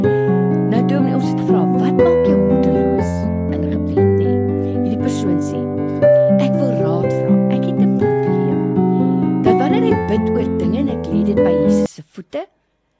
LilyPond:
\new Staff \with { instrumentName = "Nylon-string guitar" } { \time 2/4 \key g \mixolydian \tempo 4 = 61 << { aes'4. ges'8 | b'4 a'4 | g'4. r8 | d''4 c''4 |
aes'4. ges'8 | \key e \phrygian a'4. b'8 | } \\ { c16 ges16 ees'16 ges16 c'16 ees'16 ges16 c'16 | e,16 g16 c'16 g'16 f,16 a16 d'16 a16 | g,16 b16 d'16 b16 d16 d'16 b16 d16 | c16 g16 e'16 g'16 e'16 g16 c'16 g16 |
c16 ges16 ees'16 ges16 c'16 ees'16 ges16 c'16 | f,16 a16 c'16 a16 e,16 gis16 d'16 gis16 | } >> }